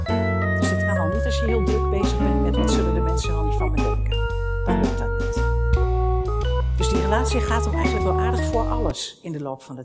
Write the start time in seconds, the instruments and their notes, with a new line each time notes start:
0.06 tonewheel organ F#2 E5, hollow-body jazz guitar F#3 A#3 E4 A4, open hi-hat
0.42 tonewheel organ D#5
0.62 snare, closed hi-hat
0.96 tonewheel organ C#5
1.12 tonewheel organ C#2, open hi-hat
1.48 tonewheel organ F#4
1.67 snare, closed hi-hat
2.00 tonewheel organ A#1 G#4, snare, ride
2.18 tonewheel organ B1, hollow-body jazz guitar G#3 C#4 D4
2.54 hollow-body jazz guitar A3 D4, tonewheel organ B4
2.58 hollow-body jazz guitar D#4
2.68 tonewheel organ A4
2.73 snare, closed hi-hat
3.09 open hi-hat
3.24 tonewheel organ G#1 G#4, open hi-hat
3.60 tonewheel organ F#4
3.77 tonewheel organ G#4, snare, closed hi-hat
4.12 tonewheel organ A#4, open hi-hat
4.30 tonewheel organ F#1, open hi-hat
4.68 hollow-body jazz guitar F#3 A#3 E4 A4
4.83 snare, closed hi-hat
5.20 snare, open hi-hat
5.36 tonewheel organ A#1, snare, open hi-hat
5.73 tonewheel organ F#4, kick, ride
6.25 tonewheel organ A1 G#4, open hi-hat
6.41 tonewheel organ B1 B4, ride
6.78 tonewheel organ A4, ride
6.93 tonewheel organ C#2, snare, hi-hat pedal, ride
7.31 tonewheel organ G#4, ride
7.48 tonewheel organ D2, ride
7.73 tonewheel organ E4
7.84 tonewheel organ F#4, snare, ride
8.00 tonewheel organ D#2, hi-hat pedal
8.37 tonewheel organ D#4, ride
8.52 tonewheel organ F#1, ride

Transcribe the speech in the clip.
Dus dat kan al niet als je heel druk bezig bent met wat zullen de mensen wel niet van me denken. Dan lukt dat niet. Dus die relatie gaat hem eigenlijk wel aardig voor alles in de loop van de